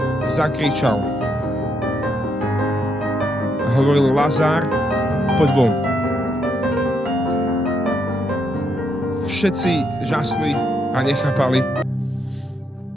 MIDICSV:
0, 0, Header, 1, 2, 480
1, 0, Start_track
1, 0, Key_signature, -3, "minor"
1, 0, Tempo, 416956
1, 13, Time_signature, 3, 2, 24, 8
1, 972, Tempo, 395257
1, 2412, Tempo, 382409
1, 5787, Key_signature, -2, "major"
1, 8172, Tempo, 418118
1, 10092, Tempo, 450113
1, 12492, Tempo, 412655
1, 13982, End_track
2, 0, Start_track
2, 0, Title_t, "Grand piano"
2, 0, Program_c, 0, 0
2, 0, Note_on_c, 0, 72, 74
2, 2, Note_on_c, 0, 36, 45
2, 10, Note_on_c, 0, 24, 46
2, 239, Note_off_c, 0, 36, 0
2, 241, Note_off_c, 0, 72, 0
2, 243, Note_off_c, 0, 24, 0
2, 243, Note_on_c, 0, 75, 67
2, 251, Note_on_c, 0, 55, 32
2, 256, Note_on_c, 0, 60, 38
2, 257, Note_on_c, 0, 63, 35
2, 260, Control_c, 0, 64, 127
2, 473, Note_off_c, 0, 55, 0
2, 476, Note_off_c, 0, 60, 0
2, 476, Note_off_c, 0, 63, 0
2, 490, Note_on_c, 0, 24, 41
2, 495, Note_on_c, 0, 36, 40
2, 731, Note_off_c, 0, 24, 0
2, 731, Note_on_c, 0, 79, 65
2, 734, Note_off_c, 0, 36, 0
2, 738, Note_off_c, 0, 75, 0
2, 747, Note_on_c, 0, 63, 35
2, 748, Note_on_c, 0, 55, 33
2, 749, Note_on_c, 0, 60, 36
2, 953, Note_off_c, 0, 55, 0
2, 953, Note_off_c, 0, 63, 0
2, 954, Note_off_c, 0, 60, 0
2, 955, Note_on_c, 0, 77, 69
2, 961, Note_on_c, 0, 24, 41
2, 967, Note_off_c, 0, 79, 0
2, 968, Note_on_c, 0, 36, 45
2, 983, Control_c, 0, 64, 0
2, 1188, Note_on_c, 0, 55, 39
2, 1191, Note_off_c, 0, 24, 0
2, 1195, Note_off_c, 0, 36, 0
2, 1195, Note_on_c, 0, 60, 33
2, 1205, Note_on_c, 0, 63, 35
2, 1398, Note_off_c, 0, 55, 0
2, 1402, Note_off_c, 0, 60, 0
2, 1408, Note_off_c, 0, 63, 0
2, 1415, Note_on_c, 0, 75, 68
2, 1417, Note_on_c, 0, 27, 47
2, 1420, Note_off_c, 0, 77, 0
2, 1427, Note_on_c, 0, 39, 51
2, 1634, Control_c, 0, 64, 127
2, 1648, Note_off_c, 0, 27, 0
2, 1654, Note_off_c, 0, 39, 0
2, 1670, Note_on_c, 0, 60, 36
2, 1672, Note_on_c, 0, 55, 38
2, 1682, Note_on_c, 0, 63, 39
2, 1892, Note_off_c, 0, 60, 0
2, 1893, Note_off_c, 0, 55, 0
2, 1899, Note_off_c, 0, 63, 0
2, 1915, Note_on_c, 0, 39, 40
2, 1916, Note_on_c, 0, 27, 43
2, 2154, Note_on_c, 0, 74, 66
2, 2159, Note_on_c, 0, 55, 32
2, 2161, Note_off_c, 0, 75, 0
2, 2162, Note_off_c, 0, 39, 0
2, 2163, Note_off_c, 0, 27, 0
2, 2164, Note_on_c, 0, 60, 34
2, 2175, Note_on_c, 0, 63, 37
2, 2383, Note_off_c, 0, 55, 0
2, 2386, Note_off_c, 0, 60, 0
2, 2392, Note_off_c, 0, 63, 0
2, 2406, Note_off_c, 0, 74, 0
2, 2410, Note_on_c, 0, 72, 73
2, 2426, Note_on_c, 0, 39, 48
2, 2428, Note_on_c, 0, 27, 45
2, 2429, Control_c, 0, 64, 0
2, 2653, Note_off_c, 0, 39, 0
2, 2654, Note_off_c, 0, 27, 0
2, 2665, Note_on_c, 0, 55, 37
2, 2667, Note_on_c, 0, 60, 40
2, 2672, Note_on_c, 0, 63, 39
2, 2868, Note_off_c, 0, 55, 0
2, 2869, Note_off_c, 0, 60, 0
2, 2872, Note_off_c, 0, 63, 0
2, 2883, Note_off_c, 0, 72, 0
2, 2888, Note_on_c, 0, 68, 67
2, 2900, Note_on_c, 0, 44, 49
2, 2906, Note_on_c, 0, 32, 51
2, 3089, Control_c, 0, 64, 127
2, 3111, Note_on_c, 0, 72, 68
2, 3122, Note_off_c, 0, 44, 0
2, 3123, Note_off_c, 0, 68, 0
2, 3125, Note_off_c, 0, 32, 0
2, 3125, Note_on_c, 0, 60, 36
2, 3131, Note_on_c, 0, 56, 35
2, 3136, Note_on_c, 0, 63, 39
2, 3351, Note_off_c, 0, 60, 0
2, 3354, Note_off_c, 0, 56, 0
2, 3357, Note_off_c, 0, 63, 0
2, 3396, Note_on_c, 0, 32, 42
2, 3400, Note_on_c, 0, 44, 45
2, 3621, Note_off_c, 0, 72, 0
2, 3631, Note_off_c, 0, 32, 0
2, 3633, Note_off_c, 0, 44, 0
2, 3643, Note_on_c, 0, 75, 69
2, 3654, Note_on_c, 0, 56, 36
2, 3655, Note_on_c, 0, 60, 36
2, 3669, Note_on_c, 0, 63, 42
2, 3859, Note_off_c, 0, 56, 0
2, 3860, Note_off_c, 0, 60, 0
2, 3867, Note_off_c, 0, 63, 0
2, 3876, Note_off_c, 0, 75, 0
2, 3882, Control_c, 0, 64, 0
2, 3885, Note_on_c, 0, 74, 77
2, 3891, Note_on_c, 0, 44, 51
2, 3894, Note_on_c, 0, 32, 46
2, 4110, Note_off_c, 0, 44, 0
2, 4111, Note_off_c, 0, 32, 0
2, 4129, Note_on_c, 0, 60, 37
2, 4131, Note_on_c, 0, 56, 39
2, 4135, Note_on_c, 0, 63, 43
2, 4330, Note_off_c, 0, 60, 0
2, 4331, Note_off_c, 0, 56, 0
2, 4333, Note_off_c, 0, 63, 0
2, 4349, Note_off_c, 0, 74, 0
2, 4373, Note_on_c, 0, 72, 76
2, 4382, Note_on_c, 0, 24, 48
2, 4386, Note_on_c, 0, 36, 55
2, 4552, Control_c, 0, 64, 127
2, 4597, Note_off_c, 0, 24, 0
2, 4599, Note_off_c, 0, 36, 0
2, 4614, Note_on_c, 0, 56, 40
2, 4616, Note_on_c, 0, 60, 38
2, 4622, Note_on_c, 0, 63, 44
2, 4829, Note_off_c, 0, 56, 0
2, 4830, Note_off_c, 0, 60, 0
2, 4834, Note_off_c, 0, 63, 0
2, 4847, Note_on_c, 0, 24, 46
2, 4854, Note_on_c, 0, 36, 46
2, 5083, Note_off_c, 0, 24, 0
2, 5087, Note_off_c, 0, 36, 0
2, 5099, Note_on_c, 0, 70, 68
2, 5102, Note_off_c, 0, 72, 0
2, 5106, Note_on_c, 0, 56, 41
2, 5109, Note_on_c, 0, 60, 42
2, 5122, Note_on_c, 0, 63, 43
2, 5310, Note_off_c, 0, 56, 0
2, 5311, Note_off_c, 0, 60, 0
2, 5319, Note_off_c, 0, 63, 0
2, 5329, Note_off_c, 0, 70, 0
2, 5334, Note_on_c, 0, 68, 77
2, 5337, Control_c, 0, 64, 0
2, 5341, Note_on_c, 0, 24, 51
2, 5342, Note_on_c, 0, 36, 51
2, 5558, Note_off_c, 0, 24, 0
2, 5558, Note_off_c, 0, 36, 0
2, 5560, Note_on_c, 0, 56, 43
2, 5564, Note_on_c, 0, 60, 44
2, 5567, Note_on_c, 0, 63, 46
2, 5766, Note_off_c, 0, 56, 0
2, 5768, Note_off_c, 0, 60, 0
2, 5770, Note_off_c, 0, 63, 0
2, 5781, Note_on_c, 0, 72, 90
2, 5792, Note_off_c, 0, 68, 0
2, 5796, Note_on_c, 0, 39, 58
2, 5803, Note_on_c, 0, 27, 53
2, 6018, Note_off_c, 0, 39, 0
2, 6018, Note_off_c, 0, 72, 0
2, 6020, Note_on_c, 0, 75, 76
2, 6022, Note_off_c, 0, 27, 0
2, 6022, Control_c, 0, 64, 127
2, 6031, Note_on_c, 0, 55, 41
2, 6034, Note_on_c, 0, 60, 42
2, 6037, Note_on_c, 0, 67, 42
2, 6244, Note_off_c, 0, 55, 0
2, 6246, Note_off_c, 0, 60, 0
2, 6248, Note_off_c, 0, 67, 0
2, 6277, Note_on_c, 0, 39, 47
2, 6282, Note_on_c, 0, 27, 50
2, 6498, Note_on_c, 0, 79, 85
2, 6502, Note_off_c, 0, 39, 0
2, 6502, Note_off_c, 0, 75, 0
2, 6505, Note_off_c, 0, 27, 0
2, 6510, Note_on_c, 0, 55, 44
2, 6517, Note_on_c, 0, 67, 44
2, 6522, Note_on_c, 0, 60, 42
2, 6714, Note_off_c, 0, 55, 0
2, 6718, Note_off_c, 0, 67, 0
2, 6720, Note_off_c, 0, 60, 0
2, 6730, Note_off_c, 0, 79, 0
2, 6735, Note_on_c, 0, 77, 86
2, 6741, Note_on_c, 0, 39, 52
2, 6742, Note_on_c, 0, 27, 55
2, 6743, Control_c, 0, 64, 0
2, 6958, Note_off_c, 0, 27, 0
2, 6958, Note_off_c, 0, 39, 0
2, 6987, Note_on_c, 0, 55, 44
2, 6987, Note_on_c, 0, 67, 47
2, 6992, Note_on_c, 0, 60, 44
2, 7180, Note_off_c, 0, 55, 0
2, 7180, Note_off_c, 0, 67, 0
2, 7183, Note_off_c, 0, 60, 0
2, 7190, Note_off_c, 0, 77, 0
2, 7193, Note_on_c, 0, 76, 90
2, 7212, Note_on_c, 0, 40, 57
2, 7213, Note_on_c, 0, 28, 58
2, 7418, Control_c, 0, 64, 127
2, 7430, Note_off_c, 0, 40, 0
2, 7431, Note_off_c, 0, 28, 0
2, 7436, Note_on_c, 0, 58, 45
2, 7438, Note_on_c, 0, 60, 41
2, 7440, Note_on_c, 0, 67, 47
2, 7657, Note_off_c, 0, 58, 0
2, 7658, Note_off_c, 0, 60, 0
2, 7659, Note_off_c, 0, 67, 0
2, 7690, Note_on_c, 0, 40, 49
2, 7691, Control_c, 0, 64, 0
2, 7694, Note_on_c, 0, 28, 48
2, 7926, Note_off_c, 0, 40, 0
2, 7928, Note_off_c, 0, 28, 0
2, 7929, Note_off_c, 0, 76, 0
2, 7932, Note_on_c, 0, 74, 71
2, 7944, Note_on_c, 0, 58, 41
2, 7953, Note_on_c, 0, 60, 39
2, 7960, Note_on_c, 0, 67, 44
2, 8158, Note_off_c, 0, 58, 0
2, 8163, Note_off_c, 0, 60, 0
2, 8168, Note_off_c, 0, 67, 0
2, 8176, Note_off_c, 0, 74, 0
2, 8184, Note_on_c, 0, 72, 81
2, 8187, Note_on_c, 0, 40, 55
2, 8196, Note_on_c, 0, 28, 50
2, 8258, Note_off_c, 0, 72, 0
2, 8284, Note_on_c, 0, 70, 73
2, 8343, Note_on_c, 0, 72, 83
2, 8351, Note_off_c, 0, 70, 0
2, 8415, Note_off_c, 0, 40, 0
2, 8420, Note_off_c, 0, 28, 0
2, 8438, Note_on_c, 0, 58, 44
2, 8443, Note_on_c, 0, 60, 45
2, 8443, Note_on_c, 0, 67, 47
2, 8645, Note_off_c, 0, 58, 0
2, 8648, Note_off_c, 0, 60, 0
2, 8648, Note_off_c, 0, 67, 0
2, 8661, Note_off_c, 0, 72, 0
2, 8673, Note_on_c, 0, 77, 81
2, 8679, Note_on_c, 0, 29, 47
2, 8680, Note_on_c, 0, 41, 58
2, 8889, Note_off_c, 0, 29, 0
2, 8890, Note_off_c, 0, 41, 0
2, 8897, Control_c, 0, 64, 127
2, 8898, Note_on_c, 0, 57, 42
2, 8902, Note_on_c, 0, 60, 40
2, 8914, Note_on_c, 0, 65, 42
2, 9103, Note_off_c, 0, 57, 0
2, 9105, Note_off_c, 0, 60, 0
2, 9112, Note_off_c, 0, 65, 0
2, 9144, Note_on_c, 0, 29, 48
2, 9144, Note_on_c, 0, 41, 46
2, 9360, Note_on_c, 0, 57, 37
2, 9361, Note_on_c, 0, 75, 67
2, 9365, Note_off_c, 0, 29, 0
2, 9365, Note_off_c, 0, 41, 0
2, 9367, Note_off_c, 0, 77, 0
2, 9370, Note_on_c, 0, 65, 43
2, 9371, Note_on_c, 0, 60, 33
2, 9575, Note_off_c, 0, 57, 0
2, 9580, Note_off_c, 0, 65, 0
2, 9581, Note_off_c, 0, 60, 0
2, 9596, Note_on_c, 0, 74, 73
2, 9599, Note_off_c, 0, 75, 0
2, 9600, Note_on_c, 0, 43, 47
2, 9601, Note_on_c, 0, 31, 46
2, 9615, Control_c, 0, 64, 0
2, 9835, Note_off_c, 0, 43, 0
2, 9836, Note_off_c, 0, 31, 0
2, 9838, Note_on_c, 0, 58, 36
2, 9845, Control_c, 0, 64, 127
2, 9845, Note_on_c, 0, 55, 36
2, 9852, Note_on_c, 0, 70, 36
2, 10066, Note_off_c, 0, 58, 0
2, 10069, Note_off_c, 0, 55, 0
2, 10073, Note_off_c, 0, 70, 0
2, 10092, Note_off_c, 0, 74, 0
2, 10092, Note_on_c, 0, 72, 68
2, 10101, Control_c, 0, 64, 0
2, 10101, Note_on_c, 0, 41, 46
2, 10102, Note_on_c, 0, 29, 41
2, 10333, Note_off_c, 0, 41, 0
2, 10334, Note_off_c, 0, 29, 0
2, 10341, Control_c, 0, 64, 127
2, 10350, Note_on_c, 0, 50, 35
2, 10350, Note_on_c, 0, 58, 33
2, 10358, Note_on_c, 0, 70, 37
2, 10575, Note_off_c, 0, 50, 0
2, 10575, Note_off_c, 0, 58, 0
2, 10579, Note_off_c, 0, 70, 0
2, 10593, Note_off_c, 0, 72, 0
2, 10604, Note_on_c, 0, 70, 48
2, 10607, Note_on_c, 0, 41, 39
2, 10618, Note_on_c, 0, 29, 39
2, 10845, Note_off_c, 0, 41, 0
2, 10851, Note_off_c, 0, 29, 0
2, 10855, Note_off_c, 0, 70, 0
2, 10856, Note_on_c, 0, 50, 34
2, 10863, Note_on_c, 0, 58, 33
2, 10871, Note_on_c, 0, 70, 35
2, 11061, Note_off_c, 0, 50, 0
2, 11065, Note_off_c, 0, 58, 0
2, 11069, Note_off_c, 0, 70, 0
2, 11084, Note_on_c, 0, 41, 44
2, 11089, Note_on_c, 0, 29, 41
2, 11094, Control_c, 0, 64, 0
2, 11270, Control_c, 0, 64, 127
2, 11304, Note_off_c, 0, 41, 0
2, 11306, Note_off_c, 0, 29, 0
2, 11320, Note_on_c, 0, 48, 31
2, 11323, Note_on_c, 0, 60, 33
2, 11325, Note_on_c, 0, 69, 33
2, 11472, Note_on_c, 0, 79, 49
2, 11520, Note_on_c, 0, 77, 75
2, 11521, Note_off_c, 0, 48, 0
2, 11523, Note_off_c, 0, 60, 0
2, 11524, Note_off_c, 0, 69, 0
2, 11531, Note_on_c, 0, 34, 45
2, 11543, Note_off_c, 0, 79, 0
2, 11550, Control_c, 0, 64, 0
2, 11772, Control_c, 0, 64, 127
2, 11992, Note_off_c, 0, 34, 0
2, 12008, Note_on_c, 0, 58, 38
2, 12016, Note_on_c, 0, 65, 40
2, 12244, Note_on_c, 0, 79, 64
2, 12246, Note_off_c, 0, 77, 0
2, 12450, Note_off_c, 0, 58, 0
2, 12454, Note_off_c, 0, 65, 0
2, 12479, Note_on_c, 0, 77, 72
2, 12487, Note_off_c, 0, 79, 0
2, 12493, Note_on_c, 0, 50, 47
2, 12495, Note_on_c, 0, 65, 49
2, 12499, Note_on_c, 0, 58, 46
2, 12507, Control_c, 0, 64, 0
2, 12928, Note_off_c, 0, 50, 0
2, 12930, Note_off_c, 0, 65, 0
2, 12932, Note_off_c, 0, 58, 0
2, 12967, Note_off_c, 0, 77, 0
2, 12980, Note_on_c, 0, 33, 48
2, 12982, Note_on_c, 0, 72, 58
2, 13069, Note_off_c, 0, 72, 0
2, 13075, Note_on_c, 0, 74, 56
2, 13160, Note_on_c, 0, 72, 65
2, 13162, Note_off_c, 0, 74, 0
2, 13192, Control_c, 0, 64, 127
2, 13243, Note_on_c, 0, 74, 59
2, 13253, Note_off_c, 0, 72, 0
2, 13303, Note_on_c, 0, 72, 69
2, 13343, Note_off_c, 0, 74, 0
2, 13434, Note_on_c, 0, 65, 40
2, 13439, Note_on_c, 0, 60, 39
2, 13444, Note_off_c, 0, 33, 0
2, 13474, Control_c, 0, 64, 0
2, 13668, Note_on_c, 0, 74, 73
2, 13680, Note_off_c, 0, 72, 0
2, 13878, Note_off_c, 0, 65, 0
2, 13880, Note_off_c, 0, 60, 0
2, 13904, Note_on_c, 0, 75, 81
2, 13916, Note_on_c, 0, 60, 46
2, 13917, Note_on_c, 0, 51, 45
2, 13918, Note_off_c, 0, 74, 0
2, 13926, Note_on_c, 0, 65, 51
2, 13982, Note_off_c, 0, 51, 0
2, 13982, Note_off_c, 0, 60, 0
2, 13982, Note_off_c, 0, 65, 0
2, 13982, Note_off_c, 0, 75, 0
2, 13982, End_track
0, 0, End_of_file